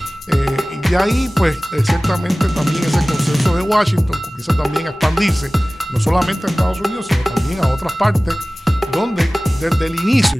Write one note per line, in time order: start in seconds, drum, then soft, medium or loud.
0.06 shaker medium
0.22 shaker medium
0.32 kick loud
0.32 high agogo medium
0.32 shaker medium
0.47 cross-stick loud
0.47 shaker medium
0.58 cross-stick loud
0.58 high agogo medium
0.58 shaker medium
0.85 kick loud
0.85 clap loud
0.85 shaker medium
1.00 cross-stick loud
1.00 high agogo medium
1.00 shaker soft
1.11 kick medium
1.11 open hi-hat medium
1.11 shaker medium
1.26 shaker medium
1.37 kick loud
1.37 high agogo medium
1.37 shaker medium
1.52 shaker medium
1.63 high agogo medium
1.63 shaker loud
1.78 mid tom loud
1.78 shaker medium
1.89 kick loud
1.89 clap loud
1.89 low woodblock medium
1.89 shaker medium
2.04 snare medium
2.04 mid tom medium
2.04 high agogo medium
2.04 shaker medium
2.15 shaker medium
2.30 snare medium
2.30 shaker medium
2.41 kick loud
2.41 snare medium
2.41 high agogo medium
2.41 shaker medium
2.49 snare medium
2.56 snare medium
2.56 shaker medium
2.62 snare medium
2.67 snare medium
2.67 high agogo medium
2.67 shaker medium
2.75 snare medium
2.82 snare medium
2.82 shaker soft
2.88 snare medium
2.93 kick loud
2.93 snare medium
2.93 low woodblock medium
2.93 shaker medium
3.01 snare medium
3.08 snare loud
3.08 high agogo medium
3.08 shaker soft
3.14 snare medium
3.19 snare loud
3.19 open hi-hat medium
3.19 shaker medium
3.27 snare medium
3.34 snare loud
3.34 shaker medium
3.40 snare loud
3.45 kick loud
3.45 high agogo medium
3.45 shaker medium
3.60 shaker medium
3.71 high agogo medium
3.71 shaker loud
3.87 mid tom medium
3.87 shaker medium
3.98 kick loud
3.98 shaker medium
4.13 high agogo medium
4.13 shaker medium
4.24 shaker medium
4.39 shaker medium
4.50 kick loud
4.50 high agogo medium
4.50 shaker medium
4.65 cross-stick loud
4.65 shaker medium
4.76 cross-stick loud
4.76 high agogo medium
4.76 shaker medium
5.02 kick loud
5.02 clap loud
5.02 shaker medium
5.17 cross-stick loud
5.17 high agogo medium
5.17 shaker soft
5.28 kick loud
5.28 open hi-hat medium
5.28 shaker medium
5.43 shaker medium
5.54 kick loud
5.54 high agogo medium
5.54 shaker medium
5.69 shaker medium
5.80 high agogo medium
5.80 shaker medium
5.96 mid tom loud
5.96 shaker medium
6.06 kick loud
6.06 shaker medium
6.21 snare medium
6.21 high agogo medium
6.21 shaker medium
6.33 shaker medium
6.47 snare medium
6.47 shaker medium
6.58 kick loud
6.58 high agogo medium
6.58 shaker medium
6.74 shaker medium
6.84 cross-stick loud
6.84 high agogo medium
6.84 shaker medium
7.11 kick loud
7.11 clap loud
7.11 shaker medium
7.26 cross-stick loud
7.26 high agogo medium
7.26 shaker soft
7.37 kick medium
7.37 cross-stick loud
7.37 snare medium
7.37 open hi-hat medium
7.37 shaker medium
7.52 shaker medium
7.63 kick loud
7.63 high agogo medium
7.63 shaker medium
7.78 shaker medium
7.89 high agogo medium
7.89 shaker loud
8.04 mid tom loud
8.04 shaker medium
8.15 kick loud
8.15 shaker medium
8.30 high agogo medium
8.30 shaker soft
8.41 shaker medium
8.56 shaker medium
8.67 kick loud
8.67 high agogo medium
8.67 shaker medium
8.82 cross-stick loud
8.82 shaker medium
8.93 cross-stick loud
8.93 high agogo medium
8.93 shaker medium
9.19 kick loud
9.19 clap loud
9.19 shaker medium
9.35 cross-stick loud
9.35 high agogo medium
9.35 shaker soft
9.46 kick medium
9.46 open hi-hat medium
9.46 shaker medium
9.61 shaker medium
9.72 kick loud
9.72 high agogo medium
9.72 shaker medium
9.87 shaker medium
9.98 high agogo medium
9.98 shaker loud
10.13 mid tom medium
10.13 shaker medium
10.23 kick loud
10.23 clap loud
10.23 low woodblock medium
10.23 shaker medium